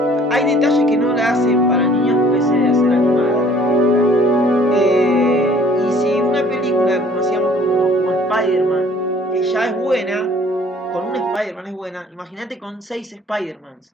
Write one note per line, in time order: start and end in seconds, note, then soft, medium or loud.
0.00 2.69 D4 medium
0.00 0.82 A4 medium
0.00 3.91 B4 medium
0.00 0.80 E5 medium
0.00 3.14 F#5 medium
0.82 8.56 B3 medium
0.91 11.36 F#4 medium
2.03 10.11 G#4 medium
2.43 8.57 D5 medium
2.63 11.36 C#5 medium
8.84 11.36 F5 medium
10.31 11.36 G#5 medium
10.31 11.36 A#5 medium